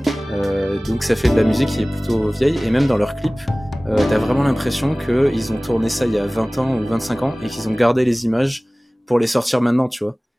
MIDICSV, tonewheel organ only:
0, 0, Header, 1, 2, 480
1, 0, Start_track
1, 0, Key_signature, 1, "major"
1, 0, Tempo, 800000
1, 751, Time_signature, 6, 3, 24, 8
1, 751, Tempo, 848656
1, 1231, Tempo, 903614
1, 1711, Tempo, 974026
1, 2191, Tempo, 1015228
1, 4697, End_track
2, 0, Start_track
2, 0, Title_t, "Tonewheel organ"
2, 0, Program_c, 0, 16
2, 44, Note_on_c, 0, 74, 81
2, 46, Note_on_c, 0, 69, 57
2, 48, Note_on_c, 0, 67, 57
2, 489, Note_off_c, 0, 74, 0
2, 735, Note_off_c, 0, 69, 0
2, 736, Note_off_c, 0, 67, 0
2, 760, Note_on_c, 0, 57, 47
2, 763, Note_on_c, 0, 59, 39
2, 764, Note_on_c, 0, 76, 80
2, 766, Note_on_c, 0, 64, 50
2, 766, Note_on_c, 0, 71, 62
2, 1072, Note_off_c, 0, 57, 0
2, 1074, Note_off_c, 0, 59, 0
2, 1075, Note_off_c, 0, 64, 0
2, 1696, Note_off_c, 0, 76, 0
2, 1697, Note_off_c, 0, 71, 0
2, 2193, Note_on_c, 0, 59, 53
2, 2195, Note_on_c, 0, 67, 66
2, 2196, Note_on_c, 0, 52, 56
2, 2197, Note_on_c, 0, 62, 54
2, 3992, Note_off_c, 0, 59, 0
2, 3993, Note_off_c, 0, 52, 0
2, 3993, Note_off_c, 0, 67, 0
2, 3994, Note_off_c, 0, 62, 0
2, 4697, End_track
0, 0, End_of_file